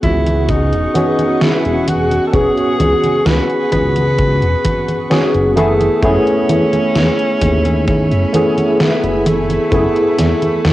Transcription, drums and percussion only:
0.03 kick, closed hi-hat, high conga
0.27 closed hi-hat, high conga
0.49 kick, closed hi-hat, high conga
0.73 closed hi-hat
0.95 closed hi-hat, high conga
1.19 closed hi-hat, high conga
1.41 snare, closed hi-hat, high conga
1.65 closed hi-hat
1.88 closed hi-hat, high conga
2.11 closed hi-hat, high conga
2.33 kick, closed hi-hat, high conga
2.57 closed hi-hat
2.80 closed hi-hat, high conga
3.04 closed hi-hat, high conga
3.26 snare, closed hi-hat, high conga
3.50 closed hi-hat
3.72 kick, closed hi-hat, high conga
3.96 closed hi-hat, high conga
4.18 kick, closed hi-hat, high conga
4.42 closed hi-hat
4.65 kick, closed hi-hat, high conga
4.88 closed hi-hat, high conga
5.11 snare, closed hi-hat, high conga
5.35 closed hi-hat
5.57 closed hi-hat, high conga
5.81 closed hi-hat, high conga
6.03 kick, closed hi-hat, high conga
6.27 closed hi-hat
6.49 closed hi-hat, high conga
6.73 closed hi-hat, high conga
6.95 snare, closed hi-hat, high conga
7.19 closed hi-hat
7.41 kick, closed hi-hat, high conga
7.65 closed hi-hat, high conga
7.88 kick, closed hi-hat, high conga
8.11 closed hi-hat
8.34 closed hi-hat, high conga
8.58 closed hi-hat, high conga
8.80 snare, closed hi-hat, high conga
9.04 closed hi-hat
9.26 closed hi-hat, high conga
9.50 closed hi-hat, high conga
9.72 kick, closed hi-hat, high conga
9.96 closed hi-hat
10.19 snare, closed hi-hat, high conga
10.42 closed hi-hat, high conga
10.65 snare, closed hi-hat, high conga

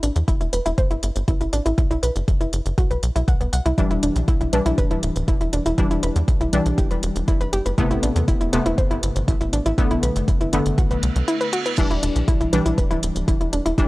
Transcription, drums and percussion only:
0.03 closed hi-hat
0.16 closed hi-hat
0.28 kick, closed hi-hat
0.41 closed hi-hat
0.53 closed hi-hat
0.66 closed hi-hat
0.78 kick, closed hi-hat
0.91 closed hi-hat
1.03 closed hi-hat
1.16 closed hi-hat
1.28 kick, closed hi-hat
1.41 closed hi-hat
1.53 closed hi-hat
1.66 closed hi-hat
1.78 kick, closed hi-hat
1.91 closed hi-hat
2.03 closed hi-hat
2.16 closed hi-hat
2.28 kick, closed hi-hat
2.41 closed hi-hat
2.53 closed hi-hat
2.66 closed hi-hat
2.78 kick, closed hi-hat
2.91 closed hi-hat
3.03 closed hi-hat
3.16 closed hi-hat
3.28 kick, closed hi-hat
3.41 closed hi-hat
3.53 closed hi-hat
3.66 closed hi-hat
3.78 kick, closed hi-hat
3.91 closed hi-hat
4.03 closed hi-hat
4.16 closed hi-hat
4.28 kick, closed hi-hat
4.41 closed hi-hat
4.53 closed hi-hat
4.66 closed hi-hat
4.78 kick, closed hi-hat
4.91 closed hi-hat
5.03 closed hi-hat
5.16 closed hi-hat
5.28 kick, closed hi-hat
5.41 closed hi-hat
5.53 closed hi-hat
5.66 closed hi-hat
5.78 kick, closed hi-hat
5.91 closed hi-hat
6.03 closed hi-hat
6.16 closed hi-hat
6.28 kick, closed hi-hat
6.41 closed hi-hat
6.53 closed hi-hat
6.66 closed hi-hat
6.78 kick, closed hi-hat
6.91 closed hi-hat
7.03 closed hi-hat
7.16 closed hi-hat
7.28 kick, closed hi-hat
7.41 closed hi-hat
7.53 closed hi-hat
7.66 closed hi-hat
7.78 kick, closed hi-hat
7.91 closed hi-hat
8.03 closed hi-hat
8.16 closed hi-hat
8.28 kick, closed hi-hat
8.41 closed hi-hat
8.53 closed hi-hat
8.66 closed hi-hat
8.78 kick, closed hi-hat
8.91 closed hi-hat
9.03 closed hi-hat
9.16 closed hi-hat
9.28 kick, closed hi-hat
9.41 closed hi-hat
9.53 closed hi-hat
9.66 closed hi-hat
9.78 kick, closed hi-hat
9.91 closed hi-hat
10.03 closed hi-hat
10.16 closed hi-hat
10.28 kick, closed hi-hat
10.41 closed hi-hat
10.53 closed hi-hat
10.66 closed hi-hat
10.78 kick, closed hi-hat
10.91 closed hi-hat
11.03 closed hi-hat
11.16 closed hi-hat
11.28 closed hi-hat
11.41 closed hi-hat
11.53 closed hi-hat
11.66 closed hi-hat
11.78 kick, closed hi-hat, crash
11.91 closed hi-hat
12.03 closed hi-hat
12.16 closed hi-hat
12.28 kick, closed hi-hat
12.41 closed hi-hat
12.53 closed hi-hat
12.66 closed hi-hat
12.78 kick, closed hi-hat
12.91 closed hi-hat
13.03 closed hi-hat
13.16 closed hi-hat
13.28 kick, closed hi-hat
13.41 closed hi-hat
13.53 closed hi-hat
13.66 closed hi-hat
13.78 kick, closed hi-hat

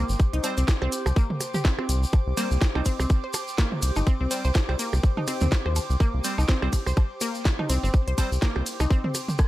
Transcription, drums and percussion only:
0.09 shaker
0.20 kick, shaker
0.33 closed hi-hat
0.44 closed hi-hat, percussion blips, shaker
0.57 closed hi-hat, shaker
0.68 kick, snare, shaker
0.82 percussion blips
0.92 closed hi-hat, shaker
1.06 percussion blips, shaker
1.16 kick, shaker
1.30 mid tom
1.40 closed hi-hat, percussion blips, shaker
1.54 mid tom, shaker
1.65 kick, snare, percussion blips, shaker
1.79 percussion blips
1.89 closed hi-hat, shaker
2.03 shaker
2.12 kick, percussion blips, shaker
2.37 closed hi-hat, ride, shaker
2.51 shaker
2.62 kick, snare, shaker
2.75 percussion blips
2.85 kick, closed hi-hat, ride, shaker
3.00 percussion blips, shaker
3.10 kick, shaker
3.33 closed hi-hat, ride, percussion blips, shaker
3.48 shaker
3.58 kick, snare, shaker
3.72 mid tom
3.82 closed hi-hat, ride, shaker
3.96 percussion blips, shaker
4.07 kick, shaker
4.31 closed hi-hat, ride, shaker
4.44 shaker
4.55 kick, snare, percussion blips, shaker
4.69 percussion blips
4.79 closed hi-hat, ride, shaker
4.93 percussion blips, shaker
5.03 kick, shaker
5.17 mid tom, percussion blips
5.27 closed hi-hat, ride, percussion blips, shaker
5.41 mid tom, shaker
5.51 kick, snare, shaker
5.66 percussion blips
5.76 closed hi-hat, ride, percussion blips, shaker
5.90 shaker
6.00 kick, shaker
6.24 closed hi-hat, ride, shaker
6.38 percussion blips, shaker
6.48 kick, snare, shaker
6.62 percussion blips
6.73 kick, closed hi-hat, ride, shaker
6.86 percussion blips, shaker
6.97 kick, percussion blips, shaker
7.21 closed hi-hat, ride, percussion blips, shaker
7.35 shaker
7.45 kick, snare, shaker
7.59 mid tom, percussion blips
7.70 closed hi-hat, ride, shaker
7.84 shaker
7.94 kick, shaker
8.08 closed hi-hat
8.18 kick, closed hi-hat, ride, percussion blips, shaker
8.32 shaker
8.42 kick, snare, shaker
8.56 percussion blips
8.66 closed hi-hat, ride, shaker
8.80 percussion blips, shaker
8.90 kick, shaker
9.04 mid tom
9.15 closed hi-hat, ride, percussion blips, shaker
9.28 mid tom, shaker
9.38 kick, cross-stick, percussion blips, shaker

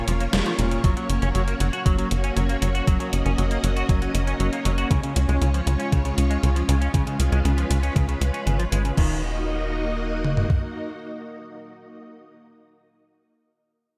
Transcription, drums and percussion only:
0.08 closed hi-hat
0.20 closed hi-hat
0.33 snare, closed hi-hat
0.46 closed hi-hat
0.59 closed hi-hat
0.71 closed hi-hat
0.84 kick, closed hi-hat
0.97 closed hi-hat
1.10 closed hi-hat
1.22 closed hi-hat
1.35 closed hi-hat
1.48 closed hi-hat
1.60 closed hi-hat
1.73 closed hi-hat
1.86 kick, closed hi-hat
1.99 closed hi-hat
2.11 closed hi-hat
2.24 closed hi-hat
2.37 closed hi-hat
2.49 closed hi-hat
2.62 closed hi-hat
2.75 closed hi-hat
2.87 kick, closed hi-hat
3.00 closed hi-hat
3.13 closed hi-hat
3.26 closed hi-hat
3.38 closed hi-hat
3.51 closed hi-hat
3.64 closed hi-hat
3.77 closed hi-hat
3.89 kick, closed hi-hat
4.02 closed hi-hat
4.15 closed hi-hat
4.27 closed hi-hat
4.40 closed hi-hat
4.53 closed hi-hat
4.65 closed hi-hat
4.78 closed hi-hat
4.91 kick, closed hi-hat
5.03 closed hi-hat
5.16 closed hi-hat
5.29 closed hi-hat
5.42 closed hi-hat
5.54 closed hi-hat
5.67 closed hi-hat
5.80 closed hi-hat
5.92 kick, closed hi-hat
6.05 closed hi-hat
6.18 closed hi-hat
6.31 closed hi-hat
6.43 closed hi-hat
6.56 closed hi-hat
6.69 closed hi-hat
6.82 closed hi-hat
6.94 kick, closed hi-hat
7.07 closed hi-hat
7.20 closed hi-hat
7.32 closed hi-hat
7.45 closed hi-hat
7.58 closed hi-hat
7.71 closed hi-hat
7.83 closed hi-hat
7.96 kick, closed hi-hat
8.09 closed hi-hat
8.21 closed hi-hat
8.34 closed hi-hat
8.47 closed hi-hat
8.60 closed hi-hat
8.72 closed hi-hat
8.85 closed hi-hat
8.97 kick, crash
10.24 mid tom
10.37 floor tom
10.50 kick

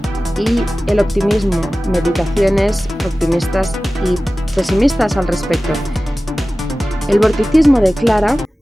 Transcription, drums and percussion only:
0.04 kick, closed hi-hat
0.15 closed hi-hat, mid tom
0.25 closed hi-hat, open hi-hat
0.36 closed hi-hat, mid tom
0.46 kick, snare, closed hi-hat, open hi-hat
0.57 snare, closed hi-hat, mid tom
0.67 closed hi-hat, open hi-hat
0.78 closed hi-hat, mid tom
0.89 kick, closed hi-hat
0.99 closed hi-hat, mid tom
1.10 closed hi-hat, open hi-hat
1.20 closed hi-hat, mid tom
1.31 kick, snare, closed hi-hat, open hi-hat
1.42 closed hi-hat, mid tom
1.52 snare, closed hi-hat, open hi-hat
1.63 closed hi-hat, mid tom
1.73 kick, closed hi-hat
1.84 closed hi-hat, mid tom
1.94 closed hi-hat, open hi-hat
2.05 closed hi-hat, mid tom
2.15 kick, snare, closed hi-hat
2.26 snare, closed hi-hat, mid tom
2.37 snare, closed hi-hat, open hi-hat
2.47 closed hi-hat, mid tom
2.58 kick, closed hi-hat
2.68 snare, closed hi-hat, mid tom
2.79 snare, closed hi-hat, open hi-hat
2.90 snare, closed hi-hat, mid tom
3.00 kick, snare, closed hi-hat
3.11 closed hi-hat, mid tom
3.21 closed hi-hat, open hi-hat
3.32 snare, closed hi-hat, mid tom
3.42 kick, closed hi-hat
3.53 closed hi-hat, mid tom
3.63 closed hi-hat, open hi-hat
3.74 closed hi-hat, mid tom
3.84 kick, snare, closed hi-hat, open hi-hat
3.95 snare, closed hi-hat, mid tom
4.06 closed hi-hat, open hi-hat
4.16 closed hi-hat, mid tom
4.27 kick, closed hi-hat
4.37 closed hi-hat, mid tom
4.48 snare, closed hi-hat, open hi-hat
4.53 snare, closed hi-hat
4.59 snare, closed hi-hat, mid tom
4.64 snare, closed hi-hat
4.69 kick, snare, closed hi-hat, open hi-hat
4.80 closed hi-hat, mid tom
4.90 snare, closed hi-hat, open hi-hat
5.01 closed hi-hat, mid tom
5.11 kick, closed hi-hat
5.22 closed hi-hat, mid tom
5.32 closed hi-hat, open hi-hat
5.43 closed hi-hat, mid tom
5.53 kick, snare, closed hi-hat
5.64 snare, closed hi-hat, mid tom
5.75 snare, closed hi-hat, open hi-hat
5.85 closed hi-hat, mid tom
5.96 kick, closed hi-hat
6.06 snare, closed hi-hat, mid tom
6.17 closed hi-hat, open hi-hat
6.28 closed hi-hat, mid tom
6.38 kick, snare, closed hi-hat
6.49 closed hi-hat, mid tom
6.59 snare, closed hi-hat, open hi-hat
6.70 closed hi-hat, mid tom
6.80 kick, closed hi-hat
6.91 closed hi-hat, mid tom
7.01 closed hi-hat, open hi-hat
7.12 closed hi-hat, mid tom
7.22 kick, snare, closed hi-hat, open hi-hat
7.33 snare, closed hi-hat, mid tom
7.44 closed hi-hat, open hi-hat
7.54 closed hi-hat, mid tom
7.65 kick, closed hi-hat
7.75 closed hi-hat, mid tom
7.86 closed hi-hat, open hi-hat
7.97 closed hi-hat, mid tom
8.07 kick, snare, closed hi-hat, open hi-hat
8.18 closed hi-hat, mid tom
8.28 snare, closed hi-hat, open hi-hat
8.39 closed hi-hat, mid tom

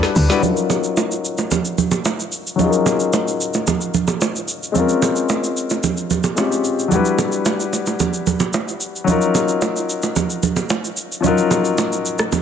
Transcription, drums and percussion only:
0.03 cross-stick, snare, shaker
0.16 open hi-hat, shaker
0.30 snare, shaker
0.43 low conga, shaker
0.57 shaker
0.70 low bongo, shaker
0.84 shaker
0.97 high bongo, shaker
1.12 shaker
1.25 shaker
1.38 high bongo, shaker
1.51 low bongo, low conga, shaker
1.65 shaker
1.78 low conga, shaker
1.91 low bongo, shaker
2.05 high bongo, shaker
2.20 shaker
2.32 shaker
2.47 shaker
2.59 low conga, shaker
2.73 shaker
2.86 low bongo, shaker
3.00 shaker
3.13 high bongo, shaker
3.28 shaker
3.41 shaker
3.54 high bongo, shaker
3.67 low bongo, low conga, shaker
3.81 shaker
3.94 low conga, shaker
4.08 low bongo, shaker
4.21 high bongo, shaker
4.36 shaker
4.48 shaker
4.63 shaker
4.75 low conga, shaker
4.89 shaker
5.02 low bongo, shaker
5.16 shaker
5.29 high bongo, shaker
5.44 shaker
5.57 shaker
5.70 high bongo, shaker
5.83 low bongo, low conga, shaker
5.97 shaker
6.11 low conga, shaker
6.24 low bongo, shaker
6.37 high bongo, shaker
6.52 shaker
6.64 shaker
6.79 shaker
6.92 low conga, shaker
7.05 shaker
7.18 low bongo, shaker
7.32 shaker
7.46 high bongo, shaker
7.60 shaker
7.73 high bongo, shaker
7.86 high bongo, shaker
8.00 low bongo, low conga, shaker
8.14 shaker
8.27 low conga, shaker
8.40 low bongo, shaker
8.54 high bongo, shaker
8.68 shaker
8.81 shaker
8.96 shaker
9.08 low conga, shaker
9.22 shaker
9.35 low bongo, shaker
9.48 shaker
9.62 high bongo, shaker
9.77 shaker
9.90 shaker
10.03 high bongo, shaker
10.16 low bongo, low conga, shaker
10.30 shaker
10.43 low conga, shaker
10.56 low bongo, shaker
10.70 high bongo, shaker
10.85 shaker
10.97 shaker
11.12 shaker
11.24 low conga, shaker
11.38 shaker
11.51 low bongo, shaker
11.65 shaker
11.78 high bongo, shaker
11.93 shaker
12.06 shaker
12.19 cross-stick, high bongo, shaker
12.32 low bongo, low conga, shaker

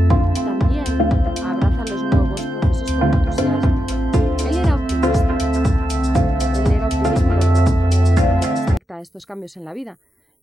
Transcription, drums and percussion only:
0.10 kick
0.35 closed hi-hat
0.61 kick
0.86 closed hi-hat
1.11 kick
1.36 closed hi-hat
1.62 kick
1.87 closed hi-hat
2.12 kick
2.37 closed hi-hat
2.62 kick
2.88 closed hi-hat
3.13 kick
3.38 closed hi-hat
3.63 kick
3.88 closed hi-hat
4.14 kick, shaker
4.39 closed hi-hat, shaker
4.53 shaker
4.64 kick, shaker
4.89 closed hi-hat
5.03 shaker
5.14 kick, shaker
5.40 closed hi-hat
5.53 shaker
5.65 kick, shaker
5.90 closed hi-hat, shaker
6.04 shaker
6.15 kick, shaker
6.41 closed hi-hat, shaker
6.54 shaker
6.66 kick, shaker
6.91 closed hi-hat, shaker
7.05 shaker
7.16 kick, shaker
7.41 closed hi-hat, shaker
7.55 shaker
7.67 kick, shaker
7.92 closed hi-hat, shaker
8.05 shaker
8.17 kick, shaker
8.42 closed hi-hat, shaker
8.56 shaker
8.67 kick, shaker

